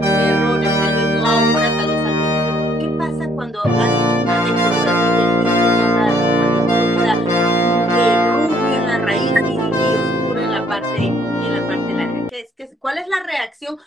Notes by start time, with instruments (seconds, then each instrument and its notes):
Already playing: tuba D#2, french horn section G3 D#4
0.02 trombone section G3, trumpet section G5
0.63 trombone section G3, trumpet section G5
1.23 trombone section A#3, trumpet section A#5
1.54 trombone section D#3, trumpet section D#5
1.84 trombone section D#3, trumpet section D#5
3.65 tuba A#1, timpani A#2, trombone section D3, french horn section A#3 F4, trumpet section D5
4.25 trombone section F3, french horn section A#3 F4, trumpet section F5
4.54 trombone section F3, trumpet section F5
4.70 trombone section D3, trumpet section D5
4.85 trombone section F3, french horn section A#3 F4, trumpet section F5
5.45 trombone section F3, french horn section A#3 F4, trumpet section F5
6.06 trombone section D3, french horn section A#3 F4, trumpet section D5
6.66 trombone section F3, french horn section A#3 F4, trumpet section F5
6.96 trombone section F3, trumpet section F5
7.11 trombone section D3, trumpet section D5
7.26 trombone section F3, french horn section A#3 F4, trumpet section F5
7.88 trombone section F3, french horn section A#3 F4, trumpet section F5
8.48 tuba A1, trombone section A2, french horn section C4 F4, trumpet section A4
9.09 trombone section C3, french horn section C4 F4, trumpet section C5
9.40 trombone section C3, trumpet section C5
9.55 trombone section A2, trumpet section A4
9.71 trombone section C3, french horn section C4 F4, trumpet section C5
10.34 trombone section A2, french horn section C4 F4, trumpet section A4
10.65 trombone section F2, french horn section D#4, trumpet section F4
10.80 trombone section C3, trumpet section C5
10.97 tuba A#1, trombone section A#2, timpani A#2, french horn section C4 D4, trumpet section A#4